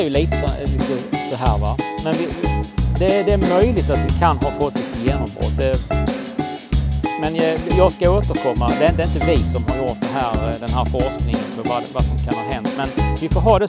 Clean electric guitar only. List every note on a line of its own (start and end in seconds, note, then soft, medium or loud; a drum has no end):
0.14 muted clean electric guitar stroke medium
0.32 0.45 D4 medium
0.32 0.46 F#4 medium
0.32 0.46 G#4 medium
0.32 0.47 E5 medium
0.47 muted clean electric guitar stroke soft
0.65 muted clean electric guitar stroke soft
0.79 muted clean electric guitar stroke medium
1.13 1.28 D4 medium
1.13 1.29 F#4 medium
1.13 1.29 G#4 medium
1.13 1.29 F#5 medium
1.32 muted clean electric guitar stroke soft
1.79 1.98 D#4 medium
1.79 1.99 G#4 medium
1.79 1.99 B4 loud
1.79 1.99 G#5 medium
2.30 muted clean electric guitar stroke soft
2.43 2.63 D#4 medium
2.43 2.62 G#4 loud
2.43 2.62 B4 loud
2.43 2.62 G#5 loud
2.62 muted clean electric guitar stroke soft
2.95 muted clean electric guitar stroke medium
3.08 3.29 D#4 loud
3.08 3.28 G#4 medium
3.08 3.27 B4 loud
3.08 3.26 F5 loud
3.28 muted clean electric guitar stroke medium
3.42 3.62 D#4 medium
3.42 3.62 G#4 loud
3.42 3.63 B4 loud
3.42 3.63 F5 loud
3.75 muted clean electric guitar stroke soft
3.94 4.07 D#4 medium
3.94 4.07 G#4 medium
3.94 4.07 B4 medium
3.94 4.06 F5 medium
4.42 4.61 D4 medium
4.42 4.62 F#4 medium
4.42 4.62 G#4 loud
4.42 4.62 E5 medium
4.93 muted clean electric guitar stroke soft
5.07 5.27 D4 medium
5.07 5.25 F#4 medium
5.07 5.24 G#4 medium
5.07 5.24 E5 medium
5.26 muted clean electric guitar stroke soft
5.40 muted clean electric guitar stroke soft
5.58 muted clean electric guitar stroke soft
5.91 6.04 D4 medium
5.91 6.04 F#4 medium
5.91 6.05 G#4 medium
5.91 6.05 E5 medium
6.06 muted clean electric guitar stroke medium
6.39 6.55 D4 medium
6.39 6.55 F#4 medium
6.39 6.55 G#4 medium
6.39 6.56 F#5 medium
6.57 muted clean electric guitar stroke soft
7.04 7.24 D#4 medium
7.04 7.25 G#4 medium
7.04 7.25 B4 medium
7.04 7.25 G#5 loud
7.56 muted clean electric guitar stroke soft
7.70 7.90 D#4 medium
7.70 7.89 G#4 medium
7.70 7.89 B4 medium
7.70 7.88 G#5 medium
7.89 muted clean electric guitar stroke soft
8.21 muted clean electric guitar stroke soft
8.35 8.56 D#4 medium
8.35 8.54 G#4 medium
8.35 8.54 B4 loud
8.35 8.53 F5 loud
8.54 muted clean electric guitar stroke soft
8.68 8.89 D#4 loud
8.68 8.89 G#4 medium
8.68 8.89 B4 loud
8.68 8.90 F5 loud
9.02 muted clean electric guitar stroke soft
9.21 9.34 D#4 medium
9.21 9.34 G#4 medium
9.21 9.34 B4 medium
9.21 9.33 F5 medium
9.68 9.88 D4 loud
9.68 9.89 F#4 medium
9.68 9.89 G#4 medium
9.68 9.89 E5 loud
10.20 muted clean electric guitar stroke soft
10.34 10.54 D4 loud
10.34 10.53 F#4 medium
10.34 10.52 G#4 medium
10.34 10.51 E5 medium
10.53 muted clean electric guitar stroke soft
10.68 muted clean electric guitar stroke soft
10.86 muted clean electric guitar stroke medium
11.00 11.20 D4 medium
11.00 11.19 F#4 medium
11.00 11.18 G#4 medium
11.00 11.17 E5 loud
11.19 muted clean electric guitar stroke medium
11.32 muted clean electric guitar stroke medium
11.65 11.81 D4 medium
11.65 11.82 F#4 medium
11.65 11.82 G#4 medium
11.65 11.82 F#5 medium
11.84 muted clean electric guitar stroke medium
12.31 12.51 D#4 medium
12.31 12.51 G#4 loud
12.31 12.52 B4 loud
12.31 12.52 G#5 loud
12.83 muted clean electric guitar stroke soft
12.97 13.17 D#4 medium
12.97 13.17 G#4 medium
12.97 13.16 B4 loud
12.97 13.16 G#5 medium
13.16 muted clean electric guitar stroke soft
13.49 muted clean electric guitar stroke medium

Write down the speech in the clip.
ju lite så, lite så här va. Men vi, vi, det, det är möjligt att vi kan ha fått ett genombrott. Det, men jag, jag ska återkomma. Det är, det är inte vi som har gjort det här, eh, den här forskningen på vad, vad som kan ha hänt. Men vi får ha det